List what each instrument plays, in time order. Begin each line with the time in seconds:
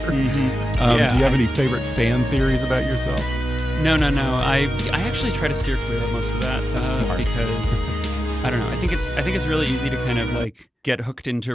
Already playing: analog synth bass G#1, clean electric guitar G#2 D#4 G#4 A#4, string machine G#3 D#4, overdriven electric guitar A#3 D#4 G#4, electric slide guitar D#5
0.14 clean electric guitar G#4
0.34 clean electric guitar A#4, closed hi-hat
0.55 clean electric guitar G#4
0.73 clean electric guitar G#2, overdriven electric guitar G#3 A#3 D#4, kick, closed hi-hat
0.78 overdriven electric guitar G#4, electric slide guitar A#4
0.95 clean electric guitar G#4
1.14 analog synth bass D#2, clean electric guitar A#4, kick, closed hi-hat
1.19 electric slide guitar A#4
1.36 clean electric guitar G#4
1.54 analog synth bass C#2, overdriven electric guitar G#3 A#3 D#4, clean electric guitar D#4, snare, closed hi-hat, tambourine
1.59 overdriven electric guitar G#4, electric slide guitar C#5
1.76 clean electric guitar G#4
1.96 analog synth bass A#1, clean electric guitar A#4, closed hi-hat
2.16 clean electric guitar G#4
2.34 analog synth bass B1, overdriven electric guitar B2 F#3, clean electric guitar B2, string machine B2, kick, closed hi-hat
2.40 overdriven electric guitar D#4 F#4, electric slide guitar D#5
2.56 clean electric guitar D#4
2.77 closed hi-hat
2.98 clean electric guitar D#4
3.17 clean electric guitar B3, electric slide guitar B4, snare, closed hi-hat, tambourine
3.38 clean electric guitar D#4
3.58 closed hi-hat
3.78 clean electric guitar D#4
3.97 clean electric guitar B2, overdriven electric guitar F#3 D#4, kick, closed hi-hat
4.02 overdriven electric guitar F#4
4.18 clean electric guitar D#4
4.39 analog synth bass F#1, clean electric guitar A#4, closed hi-hat
4.43 electric slide guitar A#4
4.59 clean electric guitar D#4
4.79 overdriven electric guitar F#3 A#3 D#4, clean electric guitar B3, snare, closed hi-hat, tambourine
4.84 overdriven electric guitar F#4
5.00 clean electric guitar D#4
5.20 analog synth bass F#1, clean electric guitar A#4, closed hi-hat
5.40 clean electric guitar D#4
5.58 analog synth bass G#1, clean electric guitar G#2, overdriven electric guitar G#3 A#3, string machine G#3 D#4, kick, closed hi-hat
5.63 overdriven electric guitar D#4 G#4, electric slide guitar A#4
5.81 clean electric guitar G#4
6.01 clean electric guitar A#4, closed hi-hat
6.21 clean electric guitar G#4
6.41 clean electric guitar D#4, snare, closed hi-hat, tambourine
6.62 clean electric guitar G#4
6.82 clean electric guitar A#4, closed hi-hat
7.02 clean electric guitar G#4
7.22 clean electric guitar G#2, overdriven electric guitar G#3 A#3 D#4, kick, closed hi-hat
7.27 electric slide guitar G#4, overdriven electric guitar G#4
7.43 clean electric guitar G#4
7.63 analog synth bass D#2, clean electric guitar A#4, kick, closed hi-hat
7.84 clean electric guitar G#4
8.03 analog synth bass C#2, overdriven electric guitar G#3 A#3 D#4, clean electric guitar D#4, snare, closed hi-hat, tambourine
8.07 overdriven electric guitar G#4
8.24 clean electric guitar G#4
8.44 analog synth bass A#1, clean electric guitar A#4, closed hi-hat
8.64 clean electric guitar G#4
8.84 analog synth bass B1, overdriven electric guitar B2 F#3 D#4 F#4, clean electric guitar B2, string machine B3, kick, closed hi-hat
8.88 electric slide guitar B4
9.06 clean electric guitar D#4
9.24 overdriven electric guitar D#4 F#4, closed hi-hat
9.29 electric slide guitar B4
9.46 clean electric guitar D#4
9.66 clean electric guitar B3, electric slide guitar B4, snare, closed hi-hat, tambourine
9.86 clean electric guitar D#4
10.07 clean electric guitar A#4, electric slide guitar A#4, closed hi-hat
10.27 clean electric guitar D#4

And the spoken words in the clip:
Mhm. um, Yeah, do you have I- any favorite fan theories about yourself? No, no, no. I I actually try to steer clear of most of that. That's uh, smart. because I don't know. I think it's I think it's really easy to kind of like get hooked into